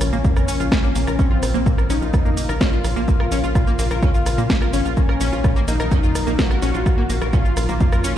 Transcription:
Already playing: synth drone A#2 A#3, analog synth pad C#3 F3 A#3 F5, analog synth lead C#4
0.01 analog synth bass A#1, cross-stick, open hi-hat, shaker
0.13 analog synth bass A#1, synth arpeggio sound A#3, shaker
0.24 analog synth bass F2, synth arpeggio sound A#3, kick, shaker
0.36 synth arpeggio sound A#4, cross-stick, shaker
0.48 analog synth bass A#1, synth arpeggio sound C#4, open hi-hat, shaker
0.60 analog synth bass A#1, synth arpeggio sound F4, shaker
0.72 analog synth bass A#1, kick, cross-stick, snare, shaker
0.83 synth arpeggio sound A#3, shaker
0.95 analog synth bass A#1, synth arpeggio sound A#3, open hi-hat, shaker
1.07 analog synth bass A#1, synth arpeggio sound A#4, cross-stick, shaker
1.19 analog synth bass A#1, analog synth lead C4, synth arpeggio sound C#4, kick, shaker
1.31 analog synth bass A#1, synth arpeggio sound F4
1.43 analog synth bass A#1, cross-stick, open hi-hat, shaker
1.54 analog synth bass A#1, synth arpeggio sound A#3, shaker
1.66 analog synth bass A#2, synth arpeggio sound A#3, kick, shaker
1.78 synth arpeggio sound A#4, cross-stick, shaker
1.90 analog synth bass A#1, synth arpeggio sound C#4, analog synth lead D#4, open hi-hat, shaker
2.02 analog synth bass A#1, synth arpeggio sound F4, shaker
2.14 analog synth bass F2, kick, cross-stick, shaker
2.25 synth arpeggio sound A#3, shaker
2.37 analog synth bass A#1, synth arpeggio sound A#3, open hi-hat, shaker
2.49 analog synth bass A#1, synth arpeggio sound A#4, cross-stick, shaker
2.61 analog synth bass A#1, synth arpeggio sound C#4, analog synth lead F4, kick, snare, shaker
2.73 synth arpeggio sound F4, shaker
2.84 analog synth bass A#1, cross-stick, open hi-hat, shaker
2.96 analog synth bass A#1, synth arpeggio sound A#3, shaker
3.08 analog synth bass A#1, synth arpeggio sound A#3, kick, shaker
3.20 analog synth bass A#1, synth arpeggio sound A#4, cross-stick
3.32 analog synth bass A#1, synth arpeggio sound C#4, open hi-hat, shaker
3.43 analog synth bass A#1, synth arpeggio sound F4, shaker
3.55 analog synth bass A#2, analog synth lead F4, kick, cross-stick, shaker
3.67 synth arpeggio sound A#3, shaker
3.79 analog synth bass A#1, synth arpeggio sound A#3, open hi-hat, shaker
3.91 analog synth bass A#1, synth arpeggio sound A#4, cross-stick, shaker
4.02 analog synth bass F2, synth arpeggio sound C#4, kick, shaker
4.14 synth arpeggio sound F4, shaker
4.26 analog synth bass A#1, cross-stick, open hi-hat, shaker
4.38 analog synth bass A#2, synth arpeggio sound A#3, shaker
4.50 analog synth bass A#1, synth arpeggio sound A#3, kick, snare, shaker
4.62 synth arpeggio sound A#4, cross-stick, shaker
4.73 analog synth bass G#1, synth arpeggio sound C#4, open hi-hat, shaker
4.85 analog synth bass A#1, synth arpeggio sound F4, shaker
4.97 analog synth bass A#1, analog synth pad D#3 F#3, synth arpeggio sound A#3, analog synth lead C#4, kick, shaker
5.09 analog synth bass A#1, synth arpeggio sound A#4, cross-stick
5.21 analog synth bass A#1, synth arpeggio sound C#4, open hi-hat, shaker
5.32 analog synth bass A#1, synth arpeggio sound F4, shaker
5.44 analog synth bass A#2, kick, cross-stick, shaker
5.56 synth arpeggio sound A#3, shaker
5.68 analog synth bass A#1, synth arpeggio sound A#3, analog synth lead D#4, open hi-hat, shaker
5.80 analog synth bass A#1, synth arpeggio sound A#4, cross-stick, shaker
5.91 analog synth bass F2, synth arpeggio sound C#4, kick, shaker
6.03 synth arpeggio sound F4, shaker
6.15 analog synth bass A#1, cross-stick, open hi-hat, shaker
6.27 analog synth bass A#1, synth arpeggio sound A#3, shaker
6.39 analog synth bass A#1, synth arpeggio sound A#3, analog synth lead F#4, kick, snare, shaker
6.51 synth arpeggio sound A#4, cross-stick, shaker
6.62 analog synth bass A#1, synth arpeggio sound C#4, open hi-hat, shaker
6.74 analog synth bass A#1, synth arpeggio sound F4, shaker
6.86 analog synth bass A#1, kick, cross-stick, shaker
6.98 analog synth bass A#1, synth arpeggio sound A#3
7.09 analog synth bass A#1, synth arpeggio sound A#3, open hi-hat, shaker
7.21 analog synth bass A#1, synth arpeggio sound A#4, cross-stick, shaker
7.33 analog synth bass A#2, synth arpeggio sound C#4, analog synth lead F4, kick, shaker
7.45 synth arpeggio sound F4, shaker
7.57 analog synth bass A#1, cross-stick, open hi-hat, shaker
7.69 analog synth bass A#1, synth arpeggio sound A#3, shaker
7.80 analog synth bass F2, synth arpeggio sound A#3, kick, shaker
7.92 synth arpeggio sound A#4, cross-stick, shaker
8.04 analog synth bass A#1, synth arpeggio sound C#4, open hi-hat, shaker

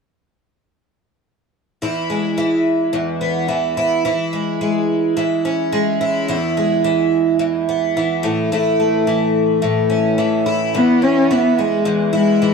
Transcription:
1.82 twelve-string acoustic guitar E2 E4
2.10 twelve-string acoustic guitar G#3
2.38 twelve-string acoustic guitar E3
2.93 twelve-string acoustic guitar E2
3.21 twelve-string acoustic guitar B3
3.48 twelve-string acoustic guitar E3
3.77 twelve-string acoustic guitar E4
4.05 twelve-string acoustic guitar E3 E4
4.33 twelve-string acoustic guitar G#3
4.61 twelve-string acoustic guitar G#3
5.17 twelve-string acoustic guitar E3
5.45 twelve-string acoustic guitar C#4
5.72 twelve-string acoustic guitar G#3
6.01 twelve-string acoustic guitar E4
6.28 twelve-string acoustic guitar E2 E4
6.57 twelve-string acoustic guitar G#3
6.84 twelve-string acoustic guitar E3
7.39 twelve-string acoustic guitar E2
7.69 twelve-string acoustic guitar B3
7.97 twelve-string acoustic guitar E3
8.23 twelve-string acoustic guitar A2
8.52 twelve-string acoustic guitar A2 E4
8.80 twelve-string acoustic guitar A3
9.07 twelve-string acoustic guitar E3
9.62 twelve-string acoustic guitar A2
9.90 twelve-string acoustic guitar C#4
10.18 twelve-string acoustic guitar E3
10.46 twelve-string acoustic guitar E4
10.74 twelve-string acoustic guitar E2, cello B3
11.02 twelve-string acoustic guitar B3, cello C#4
11.31 twelve-string acoustic guitar E3, cello B3
11.59 twelve-string acoustic guitar G#3, cello G#3
11.85 twelve-string acoustic guitar E2
12.13 cello G#3, twelve-string acoustic guitar E4
12.42 twelve-string acoustic guitar E3

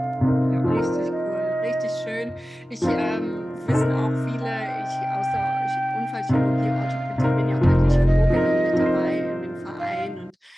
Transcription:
Already playing: felt piano C3 C4 D#4 A4, flute F5
0.21 felt piano C3 C4 D#4
0.28 felt piano A#4
0.64 felt piano F3 C4
0.68 felt piano D#4 A4
0.77 felt piano A#4
0.94 flute D5
1.11 flute D#5
2.82 felt piano F3 C4, flute F5
2.86 felt piano D#4 A#4
3.68 felt piano C3 C4
3.72 felt piano D#4 A4
3.81 felt piano A#4
4.42 flute G5
4.59 flute G5
6.29 felt piano C3 C4 D#4, flute F5
6.35 felt piano A#4
7.18 felt piano C3 C4 D#4
7.24 felt piano A#4
7.61 upright bass F1, felt piano F3 C4
7.65 felt piano D#4 A#4
7.88 flute D5
8.06 flute D#5
8.30 felt piano F3 C4 D#4
8.36 felt piano A#4
8.73 felt piano F3 C4
8.77 felt piano D#4 A#4
8.86 felt piano C5
9.80 flute F5

